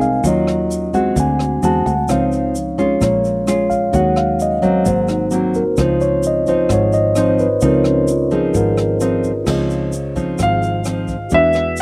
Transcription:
Already playing: C2 C3 G#3 C4 D#4 A#4 D#5 F5 G#5
0.01 F5, kick, closed hi-hat, shaker
0.24 D#2 D#3 F#3 C#4 F4 D#5, kick, closed hi-hat, shaker
0.47 cross-stick, closed hi-hat, shaker
0.70 closed hi-hat, shaker
0.93 G#3 C4 F#4 F#5, kick, closed hi-hat, shaker
1.16 D2 D3 G#3 C4 F#4 G#5, kick, closed hi-hat, shaker
1.39 cross-stick, closed hi-hat, shaker
1.62 E2 G#3 C4 F#4 A5, closed hi-hat, shaker
1.86 D2 F#5, kick, closed hi-hat, shaker
2.08 C#2 C#3 F3 C4 D#4 F5, kick, cross-stick, closed hi-hat, shaker
2.32 closed hi-hat, shaker
2.55 closed hi-hat, shaker
2.78 G#3 C#4 F4, kick, closed hi-hat, shaker
3.00 A#1 A#2 G#3 C#4 C#5, kick, cross-stick, closed hi-hat, shaker
3.24 closed hi-hat, shaker
3.47 G#3 C#4 F4, cross-stick, closed hi-hat, shaker
3.70 F5, kick, closed hi-hat, shaker
3.93 D#2 D#3 F#3 G#3 C#4 F#4 F#5, kick, closed hi-hat, shaker
4.16 F5, cross-stick, closed hi-hat, shaker
4.39 D#5, closed hi-hat, shaker
4.62 F#3 A#3 C4 C#5, kick, closed hi-hat, shaker
4.85 G#1 G#2 A#3 C4 F#4 C5, kick, closed hi-hat, shaker
5.08 D#4, cross-stick, closed hi-hat, shaker
5.31 F#3 A#3 C4, closed hi-hat, shaker
5.35 F#4
5.54 A#4, kick, closed hi-hat, shaker
5.77 C#2 C#3 F3 C4 D#4 F4, kick, cross-stick, closed hi-hat, shaker
5.81 C5
6.00 C#5, closed hi-hat, shaker
6.23 closed hi-hat, shaker
6.27 D#5
6.46 F3 C4 D#4 F4 C5, kick, closed hi-hat, shaker
6.69 G#1 G#2, kick, cross-stick, closed hi-hat, shaker
6.73 C#5
6.93 D#5, closed hi-hat, shaker
7.15 F3 C4 D#4 C5, cross-stick, closed hi-hat, shaker
7.39 B4, kick, closed hi-hat, shaker
7.61 C#2 C#3 F3 C4 D#4 F4, kick, closed hi-hat, shaker
7.65 A#4
7.84 C#4, cross-stick, closed hi-hat, shaker
8.07 F4, closed hi-hat, shaker
8.31 F3 C4 D#4 G#4, kick, closed hi-hat, shaker
8.54 G#1 G#2 A#4, kick, closed hi-hat, shaker
8.77 cross-stick, closed hi-hat, shaker
9.01 F3 C4 D#4, closed hi-hat, shaker
9.24 kick, closed hi-hat, shaker
9.44 C#2 C#3 F3 C4 D#4 F4 G#4 C5, kick, cross-stick, crash, shaker
9.50 D#5
9.70 closed hi-hat, shaker
9.93 closed hi-hat, shaker
10.16 F3 C4 D#4, kick, closed hi-hat, shaker
10.38 G#1 G#2, kick, cross-stick, closed hi-hat, shaker
10.43 F5
10.62 closed hi-hat, shaker
10.85 F3 C4 D#4, cross-stick, closed hi-hat, shaker
11.08 kick, closed hi-hat, shaker
11.28 E2 E3 G#3 D4 F#4 G#4, kick, closed hi-hat, shaker
11.33 F#4 B4 D5 E5
11.53 cross-stick, closed hi-hat, shaker
11.77 closed hi-hat, shaker

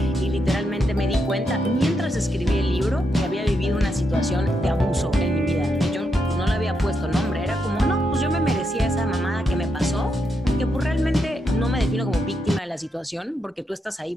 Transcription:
Already playing: C3 E3 B3 D4 E4 G4
0.14 C2, closed hi-hat
0.47 C3 E3 B3 D4, snare, closed hi-hat
0.80 C2, kick, closed hi-hat
0.97 C3 E3 B3 D4 G5
1.13 C3 E5, kick, closed hi-hat
1.30 D5
1.45 G2 C3 E3 B3 D4 C5, closed hi-hat
1.65 B4
1.81 G2, snare, closed hi-hat
1.96 E3 B3 D4, snare
2.14 B1, open hi-hat
2.46 C2 C3 E3 B3 D4 E4, kick, closed hi-hat
2.51 G4
2.80 C2, closed hi-hat
3.12 C3 E3 B3 D4, snare, closed hi-hat
3.47 C2, kick, closed hi-hat
3.63 C3 E3 B3 D4
3.81 kick, snare
3.96 C2
4.13 D2 C3 E3 B3 D4, high tom
4.30 C2
4.47 G4 C5 E5, muted picked electric bass stroke, mid tom
4.61 C2 E3 B3 D4 B4 E5 G5, mid tom
4.80 C3 A4 D5 A5, floor tom
4.97 G4 C5, floor tom
5.11 F1 F3 G#3 C4 D4 G#4, kick, closed hi-hat
5.16 G4
5.47 F1, closed hi-hat
5.62 D4 G#4, closed hi-hat
5.66 C4
5.80 snare, closed hi-hat
6.12 F1 F3 C4 D4 F4 G#4, kick, closed hi-hat
6.30 closed hi-hat
6.47 F2, kick, closed hi-hat
6.78 D2 F3 C4 D4, kick, closed hi-hat
6.82 G#4
6.95 closed hi-hat
7.12 D2 F3 C4 D4 G#4, snare, closed hi-hat
7.29 C4 D4 G#4
7.46 G1 F4, open hi-hat
7.63 closed hi-hat
7.77 F1 F3 G#3 C4 D4, kick, closed hi-hat
7.81 D4 F4 G#4
8.12 F1 G#4, closed hi-hat
8.30 C4 D4 G#4, closed hi-hat
8.47 snare, closed hi-hat
8.78 F1 F3 C4 D4 G#4, kick, closed hi-hat
8.97 closed hi-hat
9.13 F2, closed hi-hat
9.45 D2 F3 C4 D4 G#4, kick, closed hi-hat
9.62 closed hi-hat
9.78 C2 F3 C4 D4 G#4, snare, closed hi-hat
9.95 C4 D4 G#4, closed hi-hat
10.13 B1, closed hi-hat
10.30 closed hi-hat
10.45 C2 C3 E3 B3 D4 E4, kick, closed hi-hat
10.49 G4
10.80 C2, closed hi-hat
10.94 E3 B3 D4, closed hi-hat
11.14 snare, closed hi-hat
11.45 C2 C3 E3 B3 D4, kick, closed hi-hat
11.64 closed hi-hat
11.80 C3, kick, closed hi-hat
12.11 G2 C3 E3 B3 D4, kick, closed hi-hat
12.30 closed hi-hat
12.45 G2 C3 E3 B3 D4, snare, closed hi-hat

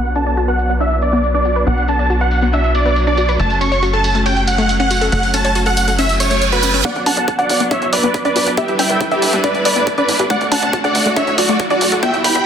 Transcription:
Already playing: B1 F#3 B3 D4 F#5
0.05 closed hi-hat, tambourine
0.15 D4 A5, closed hi-hat, tambourine
0.26 D5, closed hi-hat, tambourine
0.37 F#4, closed hi-hat, tambourine
0.48 B4 F#5, closed hi-hat
0.59 closed hi-hat, tambourine
0.69 B3, closed hi-hat, tambourine
0.80 D4 E5, closed hi-hat, tambourine
0.91 closed hi-hat
1.01 D5, closed hi-hat, tambourine
1.13 B3, closed hi-hat, tambourine
1.24 closed hi-hat, tambourine
1.34 D4 D5, closed hi-hat
1.45 F#4, closed hi-hat, tambourine
1.56 B4, closed hi-hat, tambourine
1.67 B1 B3 F#5, closed hi-hat, tambourine
1.78 closed hi-hat, tambourine
1.88 D4 A5, closed hi-hat, tambourine
1.99 D5, closed hi-hat, tambourine
2.10 F#4, closed hi-hat, tambourine
2.21 B4 F#5, closed hi-hat
2.31 closed hi-hat, tambourine
2.42 B3, closed hi-hat, tambourine
2.53 D4 E5, closed hi-hat, tambourine
2.64 closed hi-hat
2.75 D5, closed hi-hat, tambourine
2.86 B3, closed hi-hat, tambourine
2.96 closed hi-hat, tambourine
3.07 D4 D5, closed hi-hat
3.17 F#4, closed hi-hat, tambourine
3.29 B4, closed hi-hat, tambourine
3.39 F#1 A3 C#4 A5, closed hi-hat, tambourine
3.50 closed hi-hat, tambourine
3.61 C#4 C#6, closed hi-hat, tambourine
3.72 C#5, closed hi-hat, tambourine
3.82 F#4, closed hi-hat, tambourine
3.93 A4 A5, closed hi-hat
4.04 closed hi-hat, tambourine
4.15 A3, closed hi-hat, tambourine
4.26 C#4 G5, closed hi-hat, tambourine
4.37 closed hi-hat
4.47 F#5, closed hi-hat, tambourine
4.58 A3, closed hi-hat, tambourine
4.69 closed hi-hat, tambourine
4.80 C#4 F#5, closed hi-hat
4.90 F#4, closed hi-hat, tambourine
5.01 A4, closed hi-hat, tambourine
5.12 F#1 A3 F#5, closed hi-hat, tambourine
5.23 closed hi-hat, tambourine
5.33 C#4 A5, closed hi-hat, tambourine
5.45 C#5, closed hi-hat, tambourine
5.55 F#4, closed hi-hat, tambourine
5.66 A4 F#5, closed hi-hat, tambourine
5.77 closed hi-hat, tambourine
5.88 A3, closed hi-hat, tambourine
5.98 C#4 E5, closed hi-hat, tambourine, reverse cymbal
6.09 closed hi-hat, tambourine
6.20 C#5, closed hi-hat, tambourine
6.31 A3, closed hi-hat, tambourine
6.42 closed hi-hat, tambourine
6.52 F#4 B4, closed hi-hat, tambourine
6.63 C#4, closed hi-hat, tambourine
6.74 C#4, closed hi-hat, tambourine
6.85 F#3 B3 D4 D5 F#5, kick, closed hi-hat, riser
6.96 B1, closed hi-hat
7.06 B1 D4 F#5 A5, open hi-hat
7.17 B1 D5, closed hi-hat
7.28 F#4, kick, closed hi-hat
7.39 B1 B4 D5 F#5, closed hi-hat
7.49 B1, open hi-hat
7.60 F#1 B3, closed hi-hat
7.71 D4 C#5 E5, kick, closed hi-hat
7.82 B1, closed hi-hat
7.93 B1 B4 D5, open hi-hat
8.03 B1 B3, closed hi-hat
8.14 kick, closed hi-hat
8.25 B1 D4 B4 D5, closed hi-hat
8.36 B1 F#4, open hi-hat
8.46 F#1 B4, closed hi-hat
8.57 G3 B3 E4 G4 A4 B4 E5, kick, closed hi-hat
8.68 G1, closed hi-hat
8.79 G1 D4 E5 G5, open hi-hat
8.90 G1 B4, closed hi-hat
9.01 E4, kick, closed hi-hat
9.11 G1 G4 E5, closed hi-hat
9.22 G1, open hi-hat
9.33 G2 B3, closed hi-hat
9.44 D4 B4 D5, kick, closed hi-hat
9.54 G1, closed hi-hat
9.65 G1 B4 D5, open hi-hat
9.76 G1 B3, closed hi-hat
9.87 kick, closed hi-hat
9.98 G1 D4 B4 D5, closed hi-hat
10.08 G1 E4, open hi-hat
10.19 G2 G4, closed hi-hat
10.30 A3 F#4 D5 F#5, kick, closed hi-hat
10.41 D2, closed hi-hat
10.52 D2 D4 F#5 A5, open hi-hat
10.63 D2 D5, closed hi-hat
10.73 F#4, kick, closed hi-hat
10.84 D2 A4 D5 F#5, closed hi-hat
10.95 D2, open hi-hat
11.06 D1 A3, closed hi-hat
11.16 D4 C#5 E5, kick, closed hi-hat
11.27 D2, closed hi-hat
11.38 D2 F#4 D5, open hi-hat
11.49 D2 A3, closed hi-hat
11.60 kick, closed hi-hat
11.70 D2 D4 F#4 D5, closed hi-hat
11.81 D2 F#4, open hi-hat
11.92 D1 A4, closed hi-hat
12.03 G3 B3 E4 E5 G5, kick, closed hi-hat
12.14 E2, closed hi-hat
12.24 E2 E4 G5 B5, open hi-hat
12.35 E2 E5, closed hi-hat

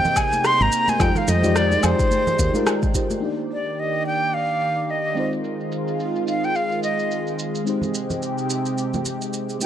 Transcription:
Already playing: C3 A#3 D#4 G4 G#4 C5 D#5 G5
0.05 low conga, shaker
0.16 G#5, kick, low woodblock, shaker
0.33 high conga, shaker
0.44 C6, cross-stick, shaker
0.61 G#1 A#5, shaker
0.72 shaker
0.88 G#5, high conga, shaker
0.99 F2 D#3 G#3 D#4 F4 G4 C5 G5, kick, low woodblock, shaker
1.15 F5, cross-stick, low conga, shaker
1.28 F2 D#5, high conga, shaker
1.42 G#3 D#4 F4 G4 D5, low conga, shaker
1.56 D5, cross-stick, shaker
1.72 high conga, shaker
1.81 F2 G#3 D#4 F4 G4 C5, low woodblock, shaker
1.86 D5
1.99 kick, shaker
2.11 high conga, shaker
2.27 low conga, shaker
2.39 D#2, kick, shaker
2.54 G#3 D#4 F4 G4 A#4, high conga, shaker
2.67 cross-stick, low woodblock, shaker
2.83 kick, shaker
2.93 G#3 D#4 F4 G4 C5, kick, shaker
3.10 high conga, shaker
3.20 D#3 A#3 D4 D#4 G4 D5, shaker
3.25 D5
3.39 shaker
3.50 D5, shaker
3.66 shaker
3.78 D#5, shaker
4.05 G5, shaker
4.33 F5, shaker
4.49 shaker
4.61 shaker
4.77 shaker
4.89 D#5, shaker
5.05 shaker
5.15 G#3 C4 D#4 F4, shaker
5.19 C5
5.33 shaker
5.44 shaker
5.60 shaker
5.72 shaker
5.88 shaker
6.00 shaker
6.16 shaker
6.28 F5, shaker
6.44 G5, shaker
6.55 F5, shaker
6.72 shaker
6.83 D#5, shaker
6.99 shaker
7.11 shaker
7.27 shaker
7.39 shaker
7.55 shaker
7.64 C3 G#3 C4 D#4 G4, shaker
7.69 C5
7.82 low conga, shaker
7.94 shaker
8.10 low conga, shaker
8.22 shaker
8.38 shaker
8.50 shaker
8.66 shaker
8.78 shaker
8.94 high conga, low conga, shaker
9.05 muted conga, shaker
9.22 shaker
9.33 shaker
9.49 shaker
9.59 D#3 G#3 A#3 D#4 G#4 G5, shaker

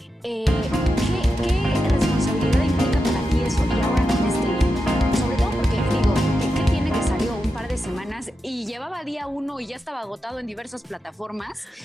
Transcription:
0.47 A#1 D#3 G#3 C4 D#4 F4 A#4 G#5 C6, kick, hi-hat pedal, ride
0.61 muted clean electric guitar stroke, snare
0.71 A#1 D#3 G#3 C4 D#4 F4, snare, hi-hat pedal, ride
0.86 muted clean electric guitar stroke, kick, ride
0.97 G#1, muted clean electric guitar stroke, snare, hi-hat pedal, ride
1.11 A#2 D#4 F4, muted clean electric guitar stroke
1.23 A#2, kick, snare, hi-hat pedal, ride
1.37 A#2, muted clean electric guitar stroke, ride
1.49 G#1, kick, hi-hat pedal, ride
1.65 D#3 G#3 C4 F4
1.74 G#3 C4 D#4 F4, muted clean electric guitar stroke, hi-hat pedal, ride
1.90 kick
2.01 G#1 D#3 G#3 C4 F4, snare, hi-hat pedal, ride
2.16 G#3 C4 D#4 F4, muted clean electric guitar stroke
2.27 muted clean electric guitar stroke, hi-hat pedal, ride
2.41 G#1 G#3 C4 D#4 F4, ride
2.53 F2, kick, hi-hat pedal, ride
2.67 muted clean electric guitar stroke, snare
2.77 A#2 D#3 G#3 C4 D#4 F4, snare, hi-hat pedal, ride
2.92 muted clean electric guitar stroke, muted fretless electric bass stroke, kick, ride
3.05 D#2, muted clean electric guitar stroke, snare, hi-hat pedal, ride
3.19 D#2 D#4 G#4, muted clean electric guitar stroke
3.31 D#2, kick, hi-hat pedal, ride
3.45 A#1, muted clean electric guitar stroke, ride
3.57 A#1, kick, hi-hat pedal, ride
3.71 D#3 G#3 C4 F4
3.83 G#3 C4 D#4 F4 D#5, muted clean electric guitar stroke, hi-hat pedal, ride
3.97 kick, ride
4.08 D#3 G#3 C4 F4 F5, snare, hi-hat pedal, ride
4.22 G#3 C4 D#4 G4, muted clean electric guitar stroke
4.35 G5, muted clean electric guitar stroke, hi-hat pedal, ride
4.48 G#3 C4 D#4 F4
4.61 A#1, kick, hi-hat pedal, ride
4.75 muted clean electric guitar stroke, snare
4.86 A#1 D#3 G#3 C4 D#4 F4, snare, hi-hat pedal, ride
5.00 muted clean electric guitar stroke, kick, ride
5.12 G#1, muted clean electric guitar stroke, snare, hi-hat pedal, ride
5.25 A#2 D#4 F4, muted clean electric guitar stroke
5.38 A#2, kick, snare, hi-hat pedal, ride
5.51 A#2, muted clean electric guitar stroke, ride
5.64 G#1, kick, hi-hat pedal, ride
5.78 D#3 G#3 C4 F4
5.89 G#3 C4 D#4 F4, muted clean electric guitar stroke, hi-hat pedal, ride
6.04 kick
6.15 G#1 D#3 G#3 C4 F4, snare, hi-hat pedal, ride
6.27 G#3 C4 D#4 F4, muted clean electric guitar stroke
6.41 muted clean electric guitar stroke, hi-hat pedal, ride
6.53 G#1 G#3 C4 D#4 F4, ride
6.67 F2, kick, hi-hat pedal, ride
6.82 muted clean electric guitar stroke
6.90 A#2 D#3 G#3 C4 D#4 F4
6.94 G#3 C4 F4, snare, hi-hat pedal, ride
7.07 muted fretless electric bass stroke, muted clean electric guitar stroke, kick, ride
7.19 D#2, muted clean electric guitar stroke, snare, hi-hat pedal, ride
7.32 D#2 D#4 F4, muted clean electric guitar stroke
7.44 D#2, kick, hi-hat pedal, ride
7.58 A#1, muted clean electric guitar stroke, ride
7.70 A#1, kick, hi-hat pedal, ride
7.84 D#3 G#3 C4 F4
7.93 G#3 C4 D#4 G4, hi-hat pedal, ride
8.10 kick, ride
8.21 D#3 G#3 C4 F4, snare, hi-hat pedal, ride
8.32 G#3 C4 D#4 F4, muted clean electric guitar stroke
8.47 muted clean electric guitar stroke, snare, hi-hat pedal
8.59 G#3 C4 D#4 F4 G#4, snare

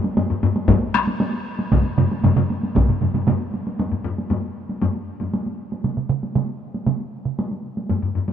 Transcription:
0.04 taiko high
0.17 taiko low-mid, taiko high
0.30 taiko low-mid
0.43 taiko low-mid, taiko high
0.56 taiko high
0.68 taiko, taiko low-mid, taiko high
0.94 taiko rim, taiko high
1.07 taiko high
1.20 taiko high
1.59 taiko high
1.72 taiko, taiko low-mid, taiko mid, taiko high
1.98 taiko low-mid, taiko mid, taiko high
2.12 taiko high
2.24 taiko low-mid, taiko mid, taiko high
2.36 taiko low-mid, taiko mid
2.50 taiko high
2.63 taiko high
2.75 taiko, taiko low-mid, taiko mid, taiko high
2.88 taiko low-mid, taiko mid
3.01 taiko low-mid, taiko mid, taiko high
3.14 taiko low-mid, taiko mid, taiko high
3.27 taiko low-mid, taiko mid, taiko high
3.54 taiko high
3.67 taiko high
3.79 taiko low-mid, taiko high
3.92 taiko low-mid
4.04 taiko low-mid
4.18 taiko high
4.30 taiko low-mid, taiko high
4.69 taiko high
4.82 taiko low-mid, taiko high
5.20 taiko low-mid, taiko high
5.34 taiko high
5.46 taiko high
5.72 taiko high
5.84 taiko mid, taiko high
5.97 taiko mid
6.09 taiko mid
6.23 taiko high
6.35 taiko mid, taiko high
6.74 taiko high
6.86 taiko mid, taiko high
7.25 taiko mid
7.39 taiko high
7.51 taiko high
7.77 taiko high
7.89 taiko low-mid, taiko high
8.03 taiko low-mid
8.15 taiko low-mid
8.28 taiko low-mid, taiko high

